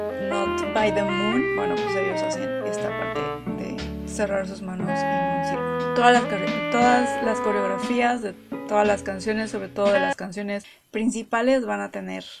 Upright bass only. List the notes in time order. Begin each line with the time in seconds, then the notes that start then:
Already playing: F2
0.44 E2
0.78 C2
1.78 A#1
2.77 B1
3.78 D2
4.79 E2
6.81 A1
8.84 E1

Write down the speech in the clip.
Not by the Moon, bueno, pues ellos hacen esta parte de cerrar sus manos en un círculo. Todas las, todas las coreografías de todas las canciones, sobre todo de las canciones principales, van a tener